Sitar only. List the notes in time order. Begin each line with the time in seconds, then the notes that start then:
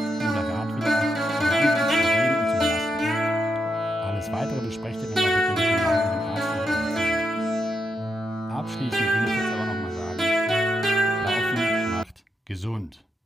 Already playing: D4
0.20 D4
0.31 C#4
0.81 E4
0.85 D4
1.01 D4
1.15 C#4
1.29 C#4
1.40 D4
1.50 E4
1.61 D4
1.75 C#4
1.88 E4
2.03 E4
2.60 D4
2.99 E4
5.16 F#4
5.56 E4
5.77 D4
6.36 C#4
6.66 D4
6.96 E4
8.92 G4
9.27 G4
9.39 F#4
10.19 E4
10.49 F#4
10.83 G4
11.27 F#4
11.56 E4